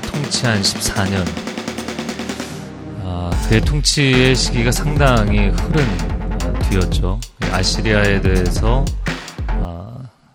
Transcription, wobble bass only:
0, 0, Header, 1, 2, 480
1, 0, Start_track
1, 0, Key_signature, -4, "minor"
1, 0, Tempo, 410959
1, 39, Time_signature, 4, 2, 24, 8
1, 11271, End_track
2, 0, Start_track
2, 0, Title_t, "Wobble bass"
2, 0, Program_c, 0, 39
2, 3878, Note_on_c, 0, 29, 97
2, 4339, Note_off_c, 0, 29, 0
2, 4838, Note_on_c, 0, 29, 97
2, 5539, Note_off_c, 0, 29, 0
2, 5559, Note_on_c, 0, 27, 95
2, 6260, Note_off_c, 0, 27, 0
2, 6278, Note_on_c, 0, 29, 100
2, 6500, Note_off_c, 0, 29, 0
2, 6518, Note_on_c, 0, 29, 94
2, 6979, Note_off_c, 0, 29, 0
2, 6998, Note_on_c, 0, 29, 98
2, 7101, Note_off_c, 0, 29, 0
2, 7120, Note_on_c, 0, 29, 100
2, 7459, Note_off_c, 0, 29, 0
2, 7478, Note_on_c, 0, 32, 95
2, 7699, Note_off_c, 0, 32, 0
2, 7718, Note_on_c, 0, 29, 98
2, 8179, Note_off_c, 0, 29, 0
2, 8678, Note_on_c, 0, 29, 98
2, 9380, Note_off_c, 0, 29, 0
2, 9397, Note_on_c, 0, 27, 94
2, 10099, Note_off_c, 0, 27, 0
2, 10118, Note_on_c, 0, 29, 97
2, 10339, Note_off_c, 0, 29, 0
2, 11079, Note_on_c, 0, 29, 97
2, 11271, Note_off_c, 0, 29, 0
2, 11271, End_track
0, 0, End_of_file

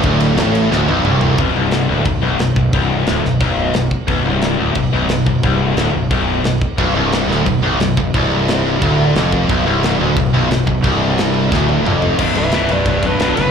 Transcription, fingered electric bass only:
0, 0, Header, 1, 2, 480
1, 0, Start_track
1, 0, Tempo, 337648
1, 58, Time_signature, 4, 2, 24, 8
1, 19199, End_track
2, 0, Start_track
2, 0, Title_t, "Fingered electric bass"
2, 0, Program_c, 0, 33
2, 54, Note_on_c, 0, 26, 91
2, 501, Note_off_c, 0, 26, 0
2, 534, Note_on_c, 0, 33, 96
2, 981, Note_off_c, 0, 33, 0
2, 1014, Note_on_c, 0, 26, 100
2, 1237, Note_off_c, 0, 26, 0
2, 1244, Note_on_c, 0, 23, 92
2, 1472, Note_off_c, 0, 23, 0
2, 1484, Note_on_c, 0, 24, 104
2, 1934, Note_off_c, 0, 24, 0
2, 1966, Note_on_c, 0, 23, 101
2, 2193, Note_off_c, 0, 23, 0
2, 2216, Note_on_c, 0, 24, 98
2, 2660, Note_off_c, 0, 24, 0
2, 2708, Note_on_c, 0, 26, 99
2, 2909, Note_off_c, 0, 26, 0
2, 2918, Note_on_c, 0, 23, 84
2, 3147, Note_off_c, 0, 23, 0
2, 3165, Note_on_c, 0, 23, 100
2, 3391, Note_off_c, 0, 23, 0
2, 3408, Note_on_c, 0, 23, 83
2, 3629, Note_off_c, 0, 23, 0
2, 3637, Note_on_c, 0, 23, 76
2, 3867, Note_off_c, 0, 23, 0
2, 3883, Note_on_c, 0, 24, 98
2, 4332, Note_off_c, 0, 24, 0
2, 4363, Note_on_c, 0, 26, 96
2, 4589, Note_off_c, 0, 26, 0
2, 4619, Note_on_c, 0, 23, 84
2, 4838, Note_off_c, 0, 23, 0
2, 4844, Note_on_c, 0, 23, 92
2, 5293, Note_off_c, 0, 23, 0
2, 5336, Note_on_c, 0, 23, 89
2, 5556, Note_off_c, 0, 23, 0
2, 5798, Note_on_c, 0, 23, 98
2, 6027, Note_off_c, 0, 23, 0
2, 6055, Note_on_c, 0, 24, 103
2, 6499, Note_off_c, 0, 24, 0
2, 6537, Note_on_c, 0, 26, 95
2, 6752, Note_off_c, 0, 26, 0
2, 6760, Note_on_c, 0, 23, 85
2, 6988, Note_off_c, 0, 23, 0
2, 7010, Note_on_c, 0, 23, 94
2, 7234, Note_off_c, 0, 23, 0
2, 7242, Note_on_c, 0, 23, 84
2, 7469, Note_off_c, 0, 23, 0
2, 7486, Note_on_c, 0, 23, 83
2, 7711, Note_off_c, 0, 23, 0
2, 7721, Note_on_c, 0, 24, 91
2, 8172, Note_off_c, 0, 24, 0
2, 8208, Note_on_c, 0, 26, 96
2, 8433, Note_off_c, 0, 26, 0
2, 8442, Note_on_c, 0, 23, 87
2, 8665, Note_off_c, 0, 23, 0
2, 8673, Note_on_c, 0, 23, 97
2, 9128, Note_off_c, 0, 23, 0
2, 9140, Note_on_c, 0, 23, 82
2, 9378, Note_off_c, 0, 23, 0
2, 9639, Note_on_c, 0, 23, 88
2, 9839, Note_off_c, 0, 23, 0
2, 9848, Note_on_c, 0, 24, 98
2, 10315, Note_off_c, 0, 24, 0
2, 10341, Note_on_c, 0, 26, 95
2, 10579, Note_off_c, 0, 26, 0
2, 10614, Note_on_c, 0, 23, 83
2, 10823, Note_off_c, 0, 23, 0
2, 10831, Note_on_c, 0, 23, 94
2, 11065, Note_off_c, 0, 23, 0
2, 11088, Note_on_c, 0, 23, 80
2, 11314, Note_off_c, 0, 23, 0
2, 11331, Note_on_c, 0, 23, 79
2, 11556, Note_off_c, 0, 23, 0
2, 11573, Note_on_c, 0, 24, 97
2, 12477, Note_off_c, 0, 24, 0
2, 12533, Note_on_c, 0, 26, 95
2, 12980, Note_off_c, 0, 26, 0
2, 13008, Note_on_c, 0, 29, 97
2, 13458, Note_off_c, 0, 29, 0
2, 13492, Note_on_c, 0, 23, 96
2, 13716, Note_off_c, 0, 23, 0
2, 13722, Note_on_c, 0, 24, 98
2, 14175, Note_off_c, 0, 24, 0
2, 14201, Note_on_c, 0, 26, 99
2, 14431, Note_off_c, 0, 26, 0
2, 14444, Note_on_c, 0, 23, 87
2, 14673, Note_off_c, 0, 23, 0
2, 14700, Note_on_c, 0, 23, 97
2, 14921, Note_off_c, 0, 23, 0
2, 14934, Note_on_c, 0, 23, 80
2, 15158, Note_off_c, 0, 23, 0
2, 15169, Note_on_c, 0, 23, 77
2, 15395, Note_off_c, 0, 23, 0
2, 15407, Note_on_c, 0, 24, 101
2, 16314, Note_off_c, 0, 24, 0
2, 16368, Note_on_c, 0, 26, 96
2, 16818, Note_off_c, 0, 26, 0
2, 16835, Note_on_c, 0, 29, 93
2, 17291, Note_off_c, 0, 29, 0
2, 17327, Note_on_c, 0, 23, 90
2, 17535, Note_off_c, 0, 23, 0
2, 17570, Note_on_c, 0, 23, 85
2, 17777, Note_off_c, 0, 23, 0
2, 17813, Note_on_c, 0, 23, 86
2, 18019, Note_off_c, 0, 23, 0
2, 18057, Note_on_c, 0, 23, 88
2, 18262, Note_off_c, 0, 23, 0
2, 18272, Note_on_c, 0, 23, 95
2, 18487, Note_off_c, 0, 23, 0
2, 18518, Note_on_c, 0, 23, 86
2, 18731, Note_off_c, 0, 23, 0
2, 18767, Note_on_c, 0, 23, 93
2, 18976, Note_off_c, 0, 23, 0
2, 19015, Note_on_c, 0, 30, 87
2, 19199, Note_off_c, 0, 30, 0
2, 19199, End_track
0, 0, End_of_file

